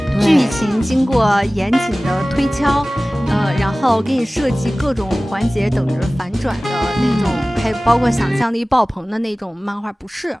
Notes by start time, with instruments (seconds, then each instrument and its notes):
Already playing: reed electric piano C#4 F4 A#4, trumpet D#5
0.07 fingered electric bass C#2, kick
0.21 clean electric guitar F3, snare, closed hi-hat, claves
0.38 snare, closed hi-hat
0.50 clean electric guitar C#3, reed electric piano C#4 F4 G4, trumpet A#4, kick, closed hi-hat, high conga
0.61 high conga
0.69 snare, high conga, claves
0.80 fingered electric bass D#2, clean electric guitar D#3, open hi-hat, low conga
0.90 low conga
0.98 muted fingered electric bass stroke, closed hi-hat, low conga
1.12 fingered electric bass C#2, clean electric guitar F3, kick, snare, closed hi-hat, low conga
1.30 snare, closed hi-hat
1.42 fingered electric bass G#1, closed hi-hat, high conga
1.60 high conga
1.73 clean electric guitar C#3, reed electric piano A#3 D#4 F4, tenor saxophone F4, mandolin F4, closed hi-hat
1.91 kick, snare, closed hi-hat
2.04 fingered electric bass C#2, tenor saxophone C#4, mandolin C#4, snare, open hi-hat, high conga, low conga
2.21 clean electric guitar F3, closed hi-hat, low conga
2.35 reed electric piano A#3 D#4 G4, kick, snare, closed hi-hat, high conga
2.53 kick, closed hi-hat
2.65 fingered electric bass G#1, clean electric guitar C#3, kick, snare, closed hi-hat
2.84 mandolin C#4, tenor saxophone C#4, snare, closed hi-hat
2.96 fingered electric bass A#1, clean electric guitar D#3, snare, closed hi-hat
3.12 fingered electric bass C#2, reed electric piano A#3 D#4 G#4, closed hi-hat, high conga
3.26 fingered electric bass C#3, mandolin D#4, tenor saxophone D#4, kick, closed hi-hat, high conga
3.43 clean electric guitar C#3, closed hi-hat
3.56 fingered electric bass C2, clean electric guitar G3, kick, closed hi-hat, low conga
3.73 reed electric piano G3 A#3 D#4, closed hi-hat
3.88 fingered electric bass G2, snare, closed hi-hat, high conga
4.06 snare, high conga
4.18 clean electric guitar D#3, closed hi-hat
4.36 kick, snare, closed hi-hat
4.48 fingered electric bass C2, reed electric piano G3 A#3 C4, open hi-hat, high conga, low conga
4.65 clean electric guitar G3, snare
4.79 kick, closed hi-hat
4.97 kick, snare, closed hi-hat
5.10 fingered electric bass G2, clean electric guitar D#3, reed electric piano G3 A#3 D#4 G#5, kick, snare, closed hi-hat
5.28 reed electric piano G5, closed hi-hat
5.41 fingered electric bass A#1, clean electric guitar F3, reed electric piano F5, closed hi-hat
5.57 fingered electric bass C2, closed hi-hat, high conga
5.72 fingered electric bass C3, reed electric piano D#5, kick, closed hi-hat
5.87 clean electric guitar D#3, reed electric piano G3 A#3 D#4, closed hi-hat
6.02 fingered electric bass C#2, clean electric guitar F3, kick, closed hi-hat, low conga
6.19 closed hi-hat
6.33 fingered electric bass G#1, snare, closed hi-hat, high conga
6.51 snare, high conga
6.63 clean electric guitar C#3, reed electric piano F3 A#3 D#4, tenor saxophone G#4, mandolin G#4, closed hi-hat
6.81 kick, snare, closed hi-hat
6.94 fingered electric bass C#2, open hi-hat, high conga, low conga
7.11 clean electric guitar F3, closed hi-hat, low conga
7.25 reed electric piano F3 A#3 D#4, tenor saxophone F4, mandolin F4, kick, closed hi-hat, high conga
7.42 kick, closed hi-hat
7.55 fingered electric bass G#1, muted clean electric guitar stroke, kick, snare, closed hi-hat
7.72 tenor saxophone F4, mandolin F4, snare, closed hi-hat
7.87 fingered electric bass A#1, clean electric guitar D#3, snare, closed hi-hat
8.02 fingered electric bass C#2, reed electric piano F3 A#3 D#4, closed hi-hat, high conga
8.17 fingered electric bass C#3, mandolin G4, tenor saxophone G4, kick, closed hi-hat
8.34 clean electric guitar C#3, snare, closed hi-hat